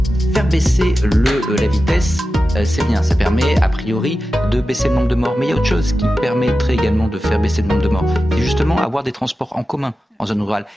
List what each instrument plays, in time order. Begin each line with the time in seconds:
Already playing: fm bass B1, ambient pad B2 D#3 F#3 D#4 F#4
0.05 shaker
0.20 shaker
0.35 fm bass C#2, cross-stick, closed hi-hat, cabasa, high woodblock, shaker
0.51 shaker
0.66 fm bass B1, kick, shaker
0.81 cross-stick, high woodblock, shaker
0.96 closed hi-hat, cabasa, shaker
1.12 fm bass C#2, kick, shaker
1.27 cross-stick, clap, shaker
1.42 high woodblock, shaker
1.57 fm bass C#2, synth stab F#3 D#4 B4, closed hi-hat, cabasa, shaker
1.73 shaker
1.88 fm bass D#2, ambient pad A#2 F#4, synth stab F#3 D#4 A#4, kick, high woodblock, shaker
2.04 shaker
2.19 closed hi-hat, cabasa, high woodblock, shaker
2.34 fm bass D#2, synth stab F#3 D#4 A#4, kick, shaker
2.50 shaker
2.65 shaker
2.80 fm bass D#2, synth stab F#3 D#4 A#4, cross-stick, closed hi-hat, cabasa, high woodblock, shaker
2.96 shaker
3.10 kick, shaker
3.26 cross-stick, high woodblock, shaker
3.41 synth stab F#3 D#4 A#4, closed hi-hat, cabasa, shaker
3.56 kick, shaker
4.33 fm bass G#1, ambient pad D#3 G#3 B3 D#4 G#4, synth stab G#3 D#4 B4, soft synth lead D#5
4.79 fm bass A#1, soft synth lead C#5
5.25 soft synth lead B4, cross-stick
5.56 fm bass G#1, soft synth lead B4
5.71 cross-stick
6.02 fm bass G#1, soft synth lead D#5
6.17 soft synth lead B4, cross-stick
6.47 fm bass C#2, synth stab G#3 D#4 B4
6.78 fm bass D#2, ambient pad A#2 F#3 D#4 F#4, synth stab F#3 D#4 A#4, soft synth lead A#4
7.24 fm bass D#2, synth stab F#3 D#4 A#4, soft synth lead G#4
7.70 fm bass C#2, synth stab F#3 D#4 A#4, soft synth lead A#4
8.01 fm bass D#2, soft synth lead F#4
8.16 cross-stick
8.31 synth stab F#3 D#4 A#4
8.46 fm bass C#2, soft synth lead G#4
8.62 cross-stick
8.77 synth stab F#3 D#4 A#4